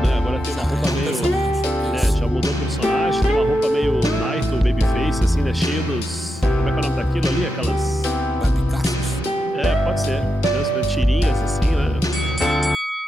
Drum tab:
HH |x-x-x-x-x-x-x-x-|x-x-x-x-x-x-x-x-|x-x-x-x-x-x-x-x-|x-x-x-x-x-x-x-x-|
SD |----o-------o---|----o-------o---|----o-------o---|----o-------o---|
BD |o---------o-----|o------oo-o-----|o---------o-----|o------oo-o-----|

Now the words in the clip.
né? Agora tem uma Já roupa é um meio. personagem. É É, isso. já mudou o personagem, tem uma roupa meio Naito Babyface, assim, né? Cheio dos. Como é que é o nome daquilo ali? Aquelas. Barbicachos. É, pode ser. Mesmo, tirinhas, assim, né?